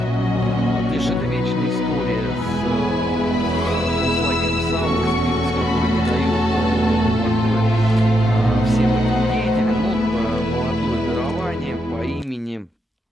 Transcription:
<<
  \new Staff \with { instrumentName = "Violin section" } { \time 6/8 \key e \major \tempo 4. = 49 dis''4 cis''8 b'4. | gis''4 b''8 e'''4. | cis'''4 b''8 a''4. | r8 e''8 f''8 fis''4. |
e''4. r4. | }
  \new Staff \with { instrumentName = "Violin section" } { \time 6/8 \key e \major << { fis'4. b'4.~ | b'2. | a'2.~ | a'4. c''4. |
b'2~ b'8. r16 | } \\ { r4. dis'4. | e'2. | fis'2. | f'4. dis'4. |
e'2~ e'8. r16 | } >> }
  \new Staff \with { instrumentName = "Harp" } { \time 6/8 \key e \major <ais, fis fis' cis''>4. <b, fis dis' b'>4. | <e gis e' b'>2. | <e a fis' a'>2. | <a, a f' c''>4. <b, a dis' c''>4. |
<e gis e' b'>2. | }
  \new Staff \with { instrumentName = "Viola section" } { \time 6/8 \key e \major << { cis'4. b4.~ | b2. | cis'2. | c'4. b4.~ |
b2~ b8. r16 | } \\ { fis2. | gis2. | a2.~ | a2.~ |
a4. gis4~ gis16 r16 | } >> }
  \new Staff \with { instrumentName = "Cello section" } { \clef bass \time 6/8 \key e \major ais,4. b,4. | e,2.~ | e,2. | a,4. b,4. |
e,2~ e,8. r16 | }
  \new Staff \with { instrumentName = "Double bass section" } { \clef bass \time 6/8 \key e \major ais,,4. b,,4. | e,,2.~ | e,,2. | a,,4. b,,4. |
e,,2~ e,,8. r16 | }
>>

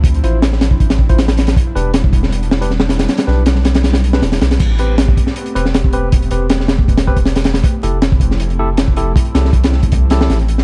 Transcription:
<<
  \new Staff \with { instrumentName = "Tine electric piano" } { \time 4/4 \key a \minor \tempo 4 = 158 r8 <e' f' c''>8 r4. r16 <e' f' c''>16 r4 | r8 <d' g' b'>8 r4. r16 <d' g' b'>16 r4 | r8 <d' g' b'>8 r4. r16 <d' g' b'>16 r4 | r8 <c' g' b'>8 r4. <c' g' b'>16 r8. <c' g' b'>8 |
r8 <c' g' b'>8 r4. <c' g' b'>16 r4 r16 | r8 <e' g' a'>8 r4. <e' g' a'>16 r8. <e' g' a'>8 | r8 <e' g' a'>8 r4. <e' g' a'>8. r8. | }
  \new Staff \with { instrumentName = "Analog synth pad" } { \time 4/4 \key a \minor << { e'1~ | e'1~ | e'1 | g'1~ |
g'1 | e'1~ | e'1 | } \\ { <f c' d'>1 | <g b d'>1~ | <g b d'>1 | <a b c'>1~ |
<a b c'>1 | <f c'>1~ | <f c'>1 | } >> }
  \new Staff \with { instrumentName = "Sub bass" } { \clef bass \time 4/4 \key a \minor d,8 a,,2.~ a,,8 | r8 e,,2.~ e,,8 | r8 b,,2~ b,,8 e,,8 b,,8 | a,,4. r4 e,,4.~ |
e,,8 e,,2.~ e,,8 | r8 f,,2.~ f,,8 | r8 c,2~ c,8 a,,4 | }
  \new DrumStaff \with { instrumentName = "Drums" } \drummode { \time 4/4 <hh bd>16 hh16 hh8 <hh sn>16 sn16 <hh sn>16 bd16 <hh bd>16 <hh sn>16 bd16 <hh bd>16 <hh sn>16 <hh sn>16 <hh sn>16 <hh sn>16 | <hh bd>8 hh8 <hh sn>16 bd16 <hh bd>16 sn16 hh16 hh16 sn16 hh16 sn16 sn16 <hh sn>16 <hh sn>16 | <hh sn>16 <hh sn>16 sn8 <hh sn>16 sn16 <hh sn>16 <hh sn>16 <hh sn>16 <hh sn>16 hh16 sn16 <hh sn>16 <hh sn>16 <hh sn>16 <hh sn>16 | <cymc hh bd>8 hh8 <hh sn>16 bd16 <hh bd>16 sn16 hh16 hh16 hh16 sn16 <hh sn>16 bd16 hh8 |
<hh bd>16 hh16 hh8 <hh sn>16 sn16 <hh sn>16 bd16 <hh bd>16 <hh sn>16 bd16 <hh bd>16 <hh sn>16 <hh sn>16 <hh sn>16 <hh sn>16 | <hh bd>8 hh8 <hh sn>16 bd16 <hh bd>16 sn16 hh16 hh8. <hh sn>16 bd16 hh8 | <hh bd>16 hh16 <hh sn>16 sn16 <hh bd>16 <hh sn>16 sn16 <hh bd>16 <hh bd>8 <hh sn>16 sn16 <hh sn>16 hh16 hh16 sn16 | }
>>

